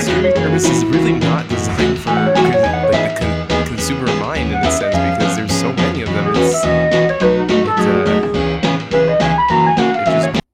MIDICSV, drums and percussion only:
0, 0, Header, 1, 2, 480
1, 0, Start_track
1, 0, Key_signature, 4, "major"
1, 0, Tempo, 285307
1, 601, Time_signature, 4, 2, 24, 8
1, 17495, End_track
2, 0, Start_track
2, 0, Title_t, "Drums"
2, 108, Note_on_c, 9, 38, 73
2, 108, Note_on_c, 9, 44, 51
2, 108, Note_on_c, 9, 51, 77
2, 277, Note_off_c, 9, 38, 0
2, 277, Note_off_c, 9, 44, 0
2, 277, Note_off_c, 9, 51, 0
2, 594, Note_on_c, 9, 51, 67
2, 762, Note_off_c, 9, 51, 0
2, 1069, Note_on_c, 9, 38, 76
2, 1069, Note_on_c, 9, 44, 64
2, 1069, Note_on_c, 9, 51, 80
2, 1237, Note_off_c, 9, 38, 0
2, 1237, Note_off_c, 9, 44, 0
2, 1237, Note_off_c, 9, 51, 0
2, 1365, Note_on_c, 9, 51, 44
2, 1534, Note_off_c, 9, 51, 0
2, 1555, Note_on_c, 9, 51, 68
2, 1723, Note_off_c, 9, 51, 0
2, 2038, Note_on_c, 9, 38, 69
2, 2038, Note_on_c, 9, 44, 63
2, 2038, Note_on_c, 9, 51, 78
2, 2206, Note_off_c, 9, 38, 0
2, 2206, Note_off_c, 9, 44, 0
2, 2206, Note_off_c, 9, 51, 0
2, 2329, Note_on_c, 9, 51, 52
2, 2498, Note_off_c, 9, 51, 0
2, 2523, Note_on_c, 9, 51, 61
2, 2691, Note_off_c, 9, 51, 0
2, 3000, Note_on_c, 9, 38, 76
2, 3000, Note_on_c, 9, 44, 61
2, 3000, Note_on_c, 9, 51, 71
2, 3168, Note_off_c, 9, 38, 0
2, 3168, Note_off_c, 9, 44, 0
2, 3168, Note_off_c, 9, 51, 0
2, 3293, Note_on_c, 9, 51, 51
2, 3462, Note_off_c, 9, 51, 0
2, 3476, Note_on_c, 9, 51, 64
2, 3644, Note_off_c, 9, 51, 0
2, 3957, Note_on_c, 9, 38, 69
2, 3957, Note_on_c, 9, 44, 58
2, 3957, Note_on_c, 9, 51, 68
2, 4125, Note_off_c, 9, 38, 0
2, 4125, Note_off_c, 9, 44, 0
2, 4125, Note_off_c, 9, 51, 0
2, 4247, Note_on_c, 9, 51, 56
2, 4416, Note_off_c, 9, 51, 0
2, 4434, Note_on_c, 9, 51, 61
2, 4602, Note_off_c, 9, 51, 0
2, 4917, Note_on_c, 9, 38, 77
2, 4917, Note_on_c, 9, 44, 58
2, 4917, Note_on_c, 9, 51, 74
2, 5086, Note_off_c, 9, 38, 0
2, 5086, Note_off_c, 9, 44, 0
2, 5086, Note_off_c, 9, 51, 0
2, 5208, Note_on_c, 9, 51, 51
2, 5376, Note_off_c, 9, 51, 0
2, 5401, Note_on_c, 9, 51, 70
2, 5569, Note_off_c, 9, 51, 0
2, 5879, Note_on_c, 9, 38, 64
2, 5879, Note_on_c, 9, 44, 57
2, 5879, Note_on_c, 9, 51, 80
2, 6048, Note_off_c, 9, 38, 0
2, 6048, Note_off_c, 9, 44, 0
2, 6048, Note_off_c, 9, 51, 0
2, 6356, Note_on_c, 9, 51, 72
2, 6525, Note_off_c, 9, 51, 0
2, 6836, Note_on_c, 9, 38, 71
2, 6836, Note_on_c, 9, 44, 61
2, 6836, Note_on_c, 9, 51, 73
2, 7004, Note_off_c, 9, 38, 0
2, 7004, Note_off_c, 9, 44, 0
2, 7004, Note_off_c, 9, 51, 0
2, 7124, Note_on_c, 9, 51, 49
2, 7292, Note_off_c, 9, 51, 0
2, 7317, Note_on_c, 9, 51, 63
2, 7485, Note_off_c, 9, 51, 0
2, 7788, Note_on_c, 9, 38, 69
2, 7788, Note_on_c, 9, 44, 57
2, 7788, Note_on_c, 9, 51, 68
2, 7956, Note_off_c, 9, 38, 0
2, 7956, Note_off_c, 9, 44, 0
2, 7956, Note_off_c, 9, 51, 0
2, 8078, Note_on_c, 9, 51, 50
2, 8247, Note_off_c, 9, 51, 0
2, 8272, Note_on_c, 9, 51, 64
2, 8440, Note_off_c, 9, 51, 0
2, 8752, Note_on_c, 9, 38, 75
2, 8752, Note_on_c, 9, 44, 58
2, 8752, Note_on_c, 9, 51, 75
2, 8921, Note_off_c, 9, 38, 0
2, 8921, Note_off_c, 9, 44, 0
2, 8921, Note_off_c, 9, 51, 0
2, 9042, Note_on_c, 9, 51, 48
2, 9210, Note_off_c, 9, 51, 0
2, 9232, Note_on_c, 9, 51, 60
2, 9400, Note_off_c, 9, 51, 0
2, 9711, Note_on_c, 9, 38, 68
2, 9711, Note_on_c, 9, 44, 60
2, 9711, Note_on_c, 9, 51, 66
2, 9879, Note_off_c, 9, 38, 0
2, 9879, Note_off_c, 9, 44, 0
2, 9879, Note_off_c, 9, 51, 0
2, 10001, Note_on_c, 9, 51, 49
2, 10170, Note_off_c, 9, 51, 0
2, 10192, Note_on_c, 9, 51, 67
2, 10361, Note_off_c, 9, 51, 0
2, 10669, Note_on_c, 9, 38, 68
2, 10669, Note_on_c, 9, 44, 61
2, 10669, Note_on_c, 9, 51, 71
2, 10837, Note_off_c, 9, 38, 0
2, 10837, Note_off_c, 9, 44, 0
2, 10837, Note_off_c, 9, 51, 0
2, 10957, Note_on_c, 9, 51, 55
2, 11125, Note_off_c, 9, 51, 0
2, 11149, Note_on_c, 9, 51, 65
2, 11317, Note_off_c, 9, 51, 0
2, 11630, Note_on_c, 9, 38, 77
2, 11630, Note_on_c, 9, 44, 56
2, 11630, Note_on_c, 9, 51, 66
2, 11798, Note_off_c, 9, 38, 0
2, 11798, Note_off_c, 9, 44, 0
2, 11798, Note_off_c, 9, 51, 0
2, 11925, Note_on_c, 9, 51, 50
2, 12094, Note_off_c, 9, 51, 0
2, 12111, Note_on_c, 9, 51, 69
2, 12279, Note_off_c, 9, 51, 0
2, 12593, Note_on_c, 9, 38, 72
2, 12593, Note_on_c, 9, 44, 51
2, 12593, Note_on_c, 9, 51, 72
2, 12761, Note_off_c, 9, 38, 0
2, 12761, Note_off_c, 9, 44, 0
2, 12761, Note_off_c, 9, 51, 0
2, 12879, Note_on_c, 9, 51, 47
2, 13047, Note_off_c, 9, 51, 0
2, 13075, Note_on_c, 9, 51, 61
2, 13243, Note_off_c, 9, 51, 0
2, 13552, Note_on_c, 9, 44, 50
2, 13552, Note_on_c, 9, 48, 48
2, 13720, Note_off_c, 9, 44, 0
2, 13720, Note_off_c, 9, 48, 0
2, 13842, Note_on_c, 9, 43, 75
2, 14011, Note_off_c, 9, 43, 0
2, 14031, Note_on_c, 9, 36, 81
2, 14033, Note_on_c, 9, 49, 79
2, 14199, Note_off_c, 9, 36, 0
2, 14201, Note_off_c, 9, 49, 0
2, 14515, Note_on_c, 9, 38, 75
2, 14515, Note_on_c, 9, 44, 54
2, 14515, Note_on_c, 9, 51, 71
2, 14683, Note_off_c, 9, 38, 0
2, 14683, Note_off_c, 9, 44, 0
2, 14683, Note_off_c, 9, 51, 0
2, 14800, Note_on_c, 9, 51, 53
2, 14968, Note_off_c, 9, 51, 0
2, 14992, Note_on_c, 9, 51, 64
2, 15160, Note_off_c, 9, 51, 0
2, 15474, Note_on_c, 9, 38, 73
2, 15474, Note_on_c, 9, 44, 63
2, 15474, Note_on_c, 9, 51, 61
2, 15642, Note_off_c, 9, 38, 0
2, 15642, Note_off_c, 9, 44, 0
2, 15642, Note_off_c, 9, 51, 0
2, 15953, Note_on_c, 9, 51, 68
2, 16121, Note_off_c, 9, 51, 0
2, 16431, Note_on_c, 9, 38, 73
2, 16431, Note_on_c, 9, 44, 63
2, 16431, Note_on_c, 9, 51, 69
2, 16599, Note_off_c, 9, 38, 0
2, 16599, Note_off_c, 9, 44, 0
2, 16599, Note_off_c, 9, 51, 0
2, 16724, Note_on_c, 9, 51, 49
2, 16892, Note_off_c, 9, 51, 0
2, 16915, Note_on_c, 9, 51, 70
2, 17083, Note_off_c, 9, 51, 0
2, 17401, Note_on_c, 9, 38, 71
2, 17401, Note_on_c, 9, 44, 57
2, 17401, Note_on_c, 9, 51, 72
2, 17495, Note_off_c, 9, 38, 0
2, 17495, Note_off_c, 9, 44, 0
2, 17495, Note_off_c, 9, 51, 0
2, 17495, End_track
0, 0, End_of_file